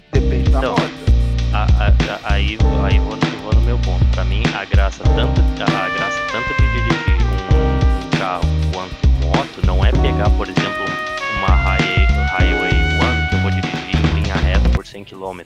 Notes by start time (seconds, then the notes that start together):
0.13 C2 D#3 C4 D4, kick, ride
0.19 A#4
0.46 kick, ride
0.66 ride
0.76 snare, hi-hat pedal, ride
1.07 A#1, kick, ride
1.38 ride
1.68 kick, ride
1.88 kick
2.00 snare, hi-hat pedal, ride
2.29 C2, ride
2.48 ride
2.59 C2 D#3 C4 D4, kick, ride
2.64 A4
2.90 kick, ride
3.11 ride
3.21 snare, hi-hat pedal, ride
3.52 A#1, kick, ride
3.83 ride
4.02 kick
4.13 ride
4.45 snare, hi-hat pedal, ride
4.74 kick, ride
4.93 ride
5.03 C2 D#3 C4 D4, kick, ride
5.09 A4
5.15 A#4
5.36 kick, ride
5.57 ride
5.67 D5, snare, hi-hat pedal, ride
5.97 snare, ride
6.17 ride
6.28 C5, ride
6.46 muted fingered electric bass stroke
6.58 A1, kick, ride
6.78 ride
6.90 A#4, snare, hi-hat pedal, ride
7.08 kick
7.17 A#1 A4, ride
7.23 G4
7.38 ride
7.48 C2 D#3 C4 D4, kick, ride
7.54 A#4
7.81 kick, ride
8.01 ride
8.12 snare, hi-hat pedal, ride
8.42 D#2, ride
8.62 ride
8.73 ride
8.92 muted fingered electric bass stroke
9.03 C2, kick, ride
9.22 ride
9.34 snare, hi-hat pedal, ride
9.63 C2, kick, ride
9.82 kick, ride
9.93 D#2 F#3 C#4 D#4, kick, ride
9.98 F#4
10.25 kick, ride
10.45 ride
10.56 D#5, snare, hi-hat pedal, ride
10.87 snare, ride
11.07 ride
11.18 C#5, ride
11.36 muted fingered electric bass stroke
11.48 C2 F5, kick, ride
11.67 ride
11.79 snare, hi-hat pedal, ride
11.97 kick
12.09 C#2 F#5, ride
12.28 ride
12.38 F3 C#4, kick, ride
12.42 D#4 F#4
12.51 G#4
12.70 D#2, kick, ride
12.90 ride
13.01 snare, hi-hat pedal, ride
13.32 F#2, snare, ride
13.52 ride
13.63 snare, ride
13.74 snare
13.93 D#2, snare, ride
14.04 snare
14.11 D#2
14.24 hi-hat pedal, mid tom, ride
14.35 snare
14.42 C#2
14.54 A#1, floor tom, ride
14.65 floor tom
14.73 ride